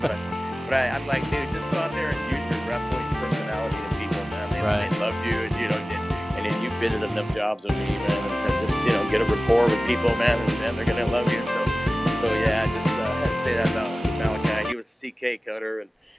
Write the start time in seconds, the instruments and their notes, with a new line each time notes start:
Already playing: overdriven electric guitar F3 A3 C4 A4, trumpet A4
0.02 clean electric guitar A#4
0.11 picked electric bass F2, overdriven electric guitar F3 A3 C4 A4, trumpet A4, clean electric guitar C5
0.31 picked electric bass F2, overdriven electric guitar F3 A3 C4 A4, clean electric guitar A4
0.52 overdriven electric guitar F2 C3 F3 A3 C4 A4, clean electric guitar G4
0.72 picked electric bass F1, overdriven electric guitar F3 A3 C4 A4, clean electric guitar F4
0.91 picked electric bass A1, overdriven electric guitar F3 A3 C4 A4, snare
1.11 picked electric bass C2, overdriven electric guitar F3 A3 C4 A4, clean electric guitar A4, snare
1.23 snare
1.32 picked electric bass D2, overdriven electric guitar D3 F3 A3 D4 F4, trumpet F4, clean electric guitar A4, kick, closed hi-hat
1.52 picked electric bass D2, overdriven electric guitar A3 D4 F4, trumpet A4, kick, closed hi-hat
1.62 clean electric guitar C5
1.71 picked electric bass D3, overdriven electric guitar F3 A3 D4 F4, clean electric guitar D5, snare, closed hi-hat
1.91 picked electric bass D2, overdriven electric guitar A3 D4 F4, clean electric guitar A#4, trumpet C5, closed hi-hat
2.10 overdriven electric guitar D3 F3 A3 D4 F4, clean electric guitar A4, kick, closed hi-hat
2.14 trumpet C5
2.30 picked electric bass E2, overdriven electric guitar A3 D4 F4, clean electric guitar F4, trumpet A#4, kick, closed hi-hat
2.51 overdriven electric guitar F3 A3 D4 F4, snare, closed hi-hat
2.70 picked electric bass C2, overdriven electric guitar A3 D4 F4, clean electric guitar A4, closed hi-hat
2.74 trumpet A4
2.91 picked electric bass D2, overdriven electric guitar D3 F3 A3 D4 F4, clean electric guitar A4, kick, closed hi-hat
3.12 picked electric bass D2, overdriven electric guitar A3 D4 F4, trumpet G4, kick, closed hi-hat
3.23 clean electric guitar C5
3.30 picked electric bass D3, overdriven electric guitar F3 A3 D4 F4, clean electric guitar D5, snare, closed hi-hat
3.51 picked electric bass D2, overdriven electric guitar A3 D4 F4, trumpet A4, clean electric guitar A#4, closed hi-hat
3.70 overdriven electric guitar D3 F3 A3 D4 F4, trumpet G4, clean electric guitar A4, kick, closed hi-hat
3.89 picked electric bass F2, overdriven electric guitar A3 D4 F4, clean electric guitar F4, kick, snare, closed hi-hat
4.10 picked electric bass D2, overdriven electric guitar F3 A3 D4 F4, snare, closed hi-hat
4.30 picked electric bass E2, overdriven electric guitar A3 D4 F4, clean electric guitar A4, closed hi-hat
4.51 picked electric bass F2, overdriven electric guitar F2 C3 F3 A3 C4 F4, clean electric guitar F4, kick, closed hi-hat
4.55 trumpet F4
4.71 picked electric bass F2, overdriven electric guitar F3 A3 C4 F4, trumpet A4, kick, closed hi-hat
4.81 clean electric guitar A4
4.90 overdriven electric guitar F3 A3 C4 F4, picked electric bass F3, clean electric guitar C5, snare, closed hi-hat
5.10 picked electric bass F2, overdriven electric guitar F3 A3 C4 F4, clean electric guitar A4, trumpet C5, closed hi-hat
5.30 overdriven electric guitar F2 C3 F3 A3 C4 F4, clean electric guitar G4, trumpet C5, kick, closed hi-hat
5.49 picked electric bass G2, overdriven electric guitar F3 A3 C4 F4, clean electric guitar F4, trumpet A4, kick, snare, closed hi-hat
5.69 overdriven electric guitar F3 A3 C4 F4, snare, closed hi-hat
5.90 picked electric bass E2, overdriven electric guitar F3 A3 C4 F4, clean electric guitar A4, trumpet A4, closed hi-hat
6.09 overdriven electric guitar F2 C3 F3 A3 C4 F4, picked electric bass F2, clean electric guitar F4, kick, closed hi-hat
6.29 picked electric bass F2, overdriven electric guitar F3 A3 C4 F4, trumpet A4, kick, closed hi-hat
6.41 clean electric guitar A4
6.49 picked electric bass F3, overdriven electric guitar F3 A3 C4 F4, clean electric guitar C5, snare, closed hi-hat
6.70 picked electric bass F2, overdriven electric guitar F3 A3 C4 F4, trumpet G4, clean electric guitar A4, closed hi-hat
6.89 overdriven electric guitar F2 C3 F3 A3 C4 F4, trumpet F4, clean electric guitar G4, kick, closed hi-hat
7.09 picked electric bass A2, overdriven electric guitar F3 A3 C4 F4, clean electric guitar F4, snare, closed hi-hat
7.29 kick, crash
7.69 picked electric bass C2, overdriven electric guitar C3 G3 C4 E4 G4, clean electric guitar G4, analog synth pad G4 C5 E5 C6, kick, crash
7.89 overdriven electric guitar C4 E4 G4, kick, ride
8.00 clean electric guitar A#4
8.08 overdriven electric guitar G3 C4 E4 G4, clean electric guitar C5, snare, ride
8.28 vibraphone C4, overdriven electric guitar C4 E4 G4, trumpet C5, clean electric guitar D5, ride
8.48 picked electric bass E2, overdriven electric guitar C3 G3 C4 E4 G4, vibraphone C4, clean electric guitar C5, trumpet C5, kick, ride
8.67 picked electric bass D2, overdriven electric guitar C4 E4 G4, vibraphone D4, clean electric guitar A4, trumpet D5, kick, ride
8.88 overdriven electric guitar G3 C4 E4 G4, clean electric guitar G4, snare, ride
9.08 picked electric bass A#1, overdriven electric guitar C4 E4 G4, trumpet C5, ride
9.27 picked electric bass C2, overdriven electric guitar C3 G3 C4 E4 G4, vibraphone G3, clean electric guitar G4, trumpet G4, kick, ride
9.49 overdriven electric guitar C4 E4 G4, kick, ride
9.58 clean electric guitar A#4
9.67 overdriven electric guitar G3 C4 E4 G4, vibraphone A#3, trumpet A#4, clean electric guitar C5, snare, ride
9.88 picked electric bass E2, overdriven electric guitar C4 E4 G4, vibraphone C4, trumpet C5, clean electric guitar D5, ride
10.07 overdriven electric guitar C3 G3 C4 E4 G4, clean electric guitar C5, kick, ride
10.28 picked electric bass C2, overdriven electric guitar C4 E4 G4, clean electric guitar A4, kick, ride
10.47 overdriven electric guitar G3 C4 E4 G4, clean electric guitar G4, snare, ride
10.67 picked electric bass F1, overdriven electric guitar F3 A3 C4 A4, analog synth pad A4 A5 C6, ride
10.87 overdriven electric guitar F2 C3 F3 A3 C4 A4, clean electric guitar F4, kick, ride
11.06 overdriven electric guitar F3 A3 C4 A4, kick, ride
11.17 clean electric guitar A4
11.26 overdriven electric guitar F3 A3 C4 A4, clean electric guitar C5, snare, ride
11.46 overdriven electric guitar F3 A3 C4 A4, vibraphone C4, trumpet C5, clean electric guitar D5, ride
11.66 picked electric bass F1, overdriven electric guitar F2 C3 F3 A3 C4 A4, vibraphone C4, clean electric guitar C5, trumpet C5, kick, ride
11.85 picked electric bass A1, overdriven electric guitar F3 A3 C4 A4, vibraphone D4, clean electric guitar A4, trumpet D5, kick, snare, ride
12.04 overdriven electric guitar F3 A3 C4 A4, clean electric guitar F4, snare, ride
12.25 picked electric bass G1, overdriven electric guitar F3 A3 C4 A4, vibraphone C4, trumpet C5, ride
12.45 picked electric bass F1, overdriven electric guitar F2 C3 F3 A3 C4 A4, vibraphone F3, clean electric guitar F4, trumpet F4, kick, ride
12.65 overdriven electric guitar F3 A3 C4 A4, kick, ride
12.76 clean electric guitar A4
12.84 overdriven electric guitar F3 A3 C4 A4, vibraphone A3, trumpet A4, clean electric guitar C5, snare, ride
13.05 picked electric bass E1, overdriven electric guitar F3 A3 C4 A4, vibraphone C4, trumpet C5, clean electric guitar D5, ride
13.25 overdriven electric guitar F2 C3 F3 A3 C4 A4, clean electric guitar C5, kick, ride
13.44 picked electric bass F1, overdriven electric guitar F3 A3 C4 A4, clean electric guitar A4, ride
13.64 overdriven electric guitar F3 A3 C4 A4, clean electric guitar F4, snare, ride
13.84 overdriven electric guitar F3 A3 C4 A4, open hi-hat, ride
14.03 picked electric bass D2, overdriven electric guitar D3 F3 A3 D4 F4, clean electric guitar F4, analog synth pad D5 D6, kick, hi-hat pedal, ride
14.23 overdriven electric guitar A3 D4 F4, kick, ride
14.35 clean electric guitar A4
14.43 overdriven electric guitar F3 A3 D4 F4, clean electric guitar C5, snare, ride
14.64 overdriven electric guitar A3 D4 F4, vibraphone D4, clean electric guitar D5, trumpet D5, ride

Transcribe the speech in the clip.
But I, but I, I'm like, dude, just go out there and use your wrestling personality to people, man. They, Right. they love you, and you know, and, and then you've been at enough jobs with me, man, and to just you know get a rapport with people, man, and, and they're gonna love you. And so, so yeah, I just uh, had to say that about Malachi. He was CK cutter and.